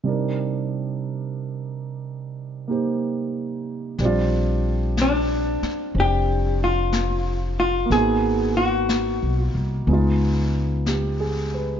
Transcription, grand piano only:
0.04 C3 G3 D4 D#4
0.09 A#4
2.68 A#3 D#4 G4 C5
4.00 G3 C4 D4
4.05 F4
5.96 C4 D4
7.86 A#3
7.91 B3 D#4
7.98 F#4
9.88 G#3 B3 D#4
9.93 F4
10.88 G4
11.20 G#4
11.54 B4

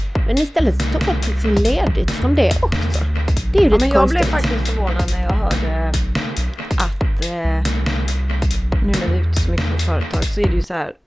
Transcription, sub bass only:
0.58 C2
1.65 B1
2.21 E2
2.94 D2
3.37 B1
3.58 B1
4.78 B1
6.37 B1
7.44 C2
8.51 B1
9.07 E2
10.44 B1

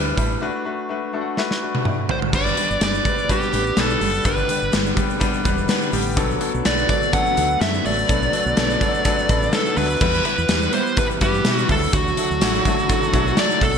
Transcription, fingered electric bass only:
Already playing: D2
0.17 A1
2.33 G1
2.70 G1
2.81 G1
3.53 A1
3.77 B1
4.01 F#1
4.25 G1
4.62 G1
4.73 G1
5.45 E1
5.93 A1
6.17 B1
6.54 B1
6.65 B1
7.37 D2
7.61 F#2
7.85 A1
8.09 B1
8.46 B1
8.57 B1
9.29 A1
9.77 D2
10.01 E2
10.38 E2
10.49 E2
11.22 G2
11.45 B2
11.69 D2
11.93 D2
12.31 D2
12.41 A1
13.14 B1
13.61 B1

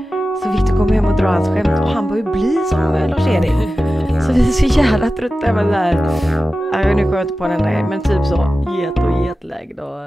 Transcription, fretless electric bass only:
0.57 F#1
0.88 F#1
1.19 F#2
1.65 D#2
2.71 D#2
3.17 F#2
3.48 A#1
3.78 D#2
4.09 D#2
4.70 C#2
5.46 F#2
5.92 D#2
6.22 D#2
6.83 C#2
7.59 G#2
8.05 C#2
8.35 C#2
8.96 B1

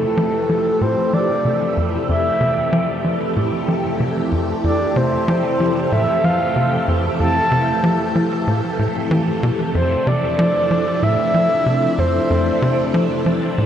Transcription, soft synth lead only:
Already playing: A4
0.82 C5
1.14 D5
2.09 E5
4.65 D5
4.97 C5
5.93 E5
6.24 F5
7.20 A5
9.75 C5
10.07 D5
11.03 E5
11.99 C5

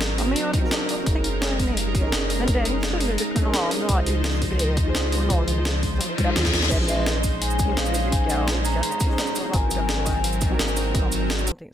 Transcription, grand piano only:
Already playing: C4 D#4 F#4 A#4
0.59 C4 D#4
0.64 F#4 A#4
1.03 C#4 D#4
1.07 G#4 A#4
2.00 C#4 D#4
2.05 G#4 A#4
2.44 C#4 D#4
2.49 G#4 A#4
3.42 C#4 D#4
3.46 G#4 A#4
3.86 D#4 F4
3.90 G#4 C5
4.83 D#4 F4
4.87 G#4 C5
5.27 D#4 F4
5.31 G#4 C5
6.24 D#4 F4
6.28 G#4 C5
6.68 C#4 D#4
6.72 G#4 C5
7.65 C#4 D#4
7.69 G#4 C5
8.09 C#4 D#4
8.13 G#4 C5
9.06 C#4 D#4
9.11 G#4 C5
9.50 C4 D#4
9.54 F#4 A#4
10.47 C4 D#4
10.52 F#4 A#4
10.91 C4 D#4
10.96 F#4 A#4

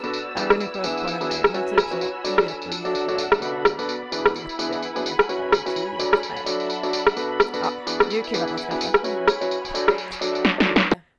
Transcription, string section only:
Already playing: B3
0.00 F#4 D5
0.37 E4
0.56 B4
0.80 F#5 G#5
1.31 F#4
1.73 C#5 B5
2.24 F#3
2.46 D4 A4
2.78 E5 F#5
3.41 B3
3.74 F#4 D5
4.12 E4
4.55 B4 F#5 G#5
5.06 F#4
5.48 C#5 B5
5.99 F#3
6.12 D4 A4
6.53 E5 F#5
7.17 B3
7.35 F#4
7.50 D5
7.87 E4
8.14 G#5
8.28 B4 F#5
8.81 F#4
9.24 C#5 B5
9.74 F#3
10.17 D4
10.28 A4 E5 F#5

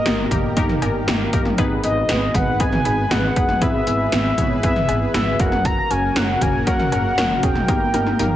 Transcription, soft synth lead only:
Already playing: D#5
1.84 D#5
2.35 F#5
2.60 G#5
3.11 F#5
3.62 E5
4.13 E5
4.63 E5
5.14 E5
5.40 F#5
5.65 A#5
5.90 G#5
6.16 F#5
6.42 G#5
6.66 F#5
7.43 G5

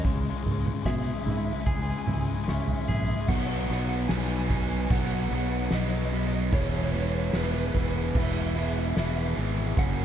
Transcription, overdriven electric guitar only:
0.05 C#3 G#3
0.13 C#3 G#3
0.20 C#3 G#3
0.29 C#3 G#3
0.36 C#3 G#3
0.43 C#3 G#3
0.51 C#3 G#3
0.58 C#3 G#3
0.67 C#3 G#3
0.74 C#3 G#3
0.82 C#3 G#3
0.90 C#3 G#3
0.98 C#3 G#3
1.05 C#3 G#3
1.13 C#3 G#3
1.21 C#3 G#3
1.29 C#3 G#3
1.36 C#3 G#3
1.44 C#3 G#3
1.52 C#3 G#3
1.60 C#3 G#3
1.67 C#3 G#3
1.74 C#3 G#3
1.83 C#3 G#3
1.91 C#3 G#3
1.97 C#3 G#3
2.05 C#3 G#3
2.14 C#3 G#3
2.22 C#3 G#3
2.28 C#3 G#3
2.36 C#3 G#3
2.44 C#3 G#3
2.52 C#3 G#3
2.60 C#3 G#3
2.67 C#3 G#3
2.75 C#3 G#3
2.83 C#3 G#3
2.91 C#3 G#3
2.97 C#3 G#3
3.06 C#3 G#3
3.14 C#3 G#3
3.21 C#3 G#3
3.30 B2 F#3 B3 D#4
3.71 B2 F#3 B3 D#4
4.10 B2 F#3 B3 D#4
4.50 B2 F#3 B3 D#4
4.91 B2 F#3 B3 D#4
5.32 B2 F#3 B3 D#4
5.72 B2 F#3 B3 D#4
6.12 B2 F#3 B3 D#4
6.52 E3 G#3 B3 E4
6.95 E3 G#3 B3 E4
7.36 E3 G#3 B3 E4
7.75 E3 G#3 B3 E4
8.17 E3 G#3 B3 E4
8.56 E3 G#3 B3 E4
8.96 E3 G#3 B3 E4
9.36 E3 G#3 B3 E4
9.77 F#2 C#3 F#3 A#3 C#4

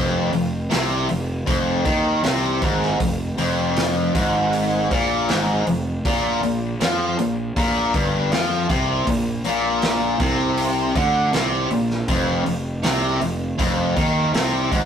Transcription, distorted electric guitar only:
Already playing: F2
0.32 F2
0.70 C3
1.08 F2
1.46 F2
1.85 D#3
2.23 C3
2.62 G#2
3.00 F2
3.38 F2
4.15 G#2
4.90 A#2
5.29 G#2
5.67 F2
6.06 A#2
6.43 A#2
6.81 F3
7.19 A#2
7.57 A#2
7.94 G2
8.32 F3
8.69 C3
9.07 A#2
9.45 A#2
10.20 C3
10.96 D3
11.33 C3
11.71 A#2
12.08 F2
12.45 F2
12.84 C3
13.21 F2
13.58 F2
13.96 D#3
14.33 C3
14.72 G#2

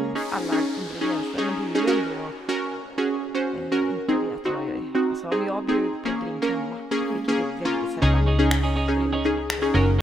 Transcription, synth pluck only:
0.15 C#4 D#4 G#4
0.52 C#4 D#4 G#4
1.01 C#4 D#4 G#4
1.38 C#4 D#4 G#4
1.75 C#4 D#4 G#4
1.87 C#4 F#4 A#4
2.49 C#4 F#4 A#4
2.98 C#4 F#4 G#4
3.35 C#4 F#4 C5
3.72 C#4 F#4 A#4
4.08 C4 D#4 G#4
4.45 C4 D#4 F#4
4.95 C4 D#4 F#4
5.31 C4 D#4 G#4
5.68 C4 D#4 G#4
6.05 A#3 C#4 G#4
6.42 A#3 C#4 A#4
6.91 A#3 C#4 G#4
7.28 A#3 C#4 G#4
7.65 A#3 C#4 F4
8.02 C#4 D#4 G#4
8.39 C#4 D#4 G#4
8.88 C#4 D#4 G#4
9.25 C#4 D#4 G#4
9.62 C#4 D#4 G#4
9.74 C#4 F#4 A#4

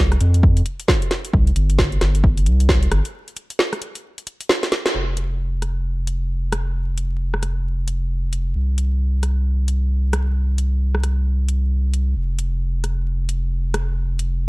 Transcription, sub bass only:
Already playing: C2
0.21 F2
1.33 C2
1.56 G1
2.01 G1
2.46 C2
2.92 G1
4.95 F1
8.55 C2
12.16 F1

